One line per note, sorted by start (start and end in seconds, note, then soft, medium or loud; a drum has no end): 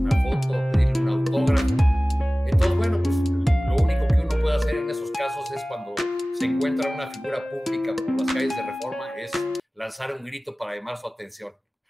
0.00 0.11 C4 medium
0.00 0.11 F4 loud
0.00 0.11 F5 loud
0.00 0.11 G#5 loud
0.11 0.31 C2 loud
0.11 1.79 G5 loud
0.11 kick loud
0.11 closed hi-hat medium
0.32 0.72 C3 loud
0.42 closed hi-hat medium
0.53 1.79 C5 medium
0.74 1.44 C3 loud
0.74 kick loud
0.95 1.79 E4 loud
0.95 closed hi-hat medium
1.26 cross-stick medium
1.26 closed hi-hat medium
1.37 1.79 C4 medium
1.47 1.70 C2 loud
1.47 kick loud
1.47 closed hi-hat medium
1.58 clap loud
1.58 closed hi-hat medium
1.68 1.78 C3 loud
1.68 closed hi-hat medium
1.79 2.49 C#2 loud
1.79 3.46 G#5 loud
1.79 kick loud
1.79 closed hi-hat medium
2.10 closed hi-hat medium
2.21 3.47 C#5 medium
2.52 3.43 F2 loud
2.52 kick medium
2.63 3.47 F4 loud
2.63 clap loud
2.63 closed hi-hat medium
2.84 closed hi-hat medium
3.05 3.47 C#4 medium
3.05 closed hi-hat medium
3.26 closed hi-hat medium
3.47 3.67 A#1 loud
3.47 5.14 F5 loud
3.47 kick loud
3.47 closed hi-hat medium
3.68 3.78 A#1 loud
3.78 4.08 A#1 loud
3.78 kick medium
3.78 closed hi-hat medium
3.88 5.14 C#5 medium
4.10 4.70 A#1 loud
4.10 kick loud
4.31 5.15 A#4 medium
4.31 closed hi-hat medium
4.62 cross-stick medium
4.62 closed hi-hat medium
4.72 5.14 F4 medium
5.15 6.82 G#5 loud
5.15 closed hi-hat medium
5.46 closed hi-hat medium
5.56 6.82 F5 medium
5.98 6.82 F4 loud
5.98 clap loud
5.98 closed hi-hat medium
6.19 closed hi-hat medium
6.40 6.82 C4 medium
6.40 closed hi-hat medium
6.61 closed hi-hat medium
6.82 8.50 G5 loud
6.82 closed hi-hat medium
7.14 closed hi-hat medium
7.24 8.50 C5 medium
7.66 8.50 E4 loud
7.66 closed hi-hat medium
7.98 cross-stick medium
7.98 closed hi-hat medium
8.08 8.50 C4 medium
8.19 closed hi-hat medium
8.29 clap loud
8.29 closed hi-hat medium
8.40 closed hi-hat medium
8.50 9.60 G#5 loud
8.50 closed hi-hat medium
8.82 closed hi-hat medium
8.92 9.60 C#5 medium
9.34 9.60 F4 loud
9.34 clap loud
9.34 closed hi-hat medium
9.55 closed hi-hat medium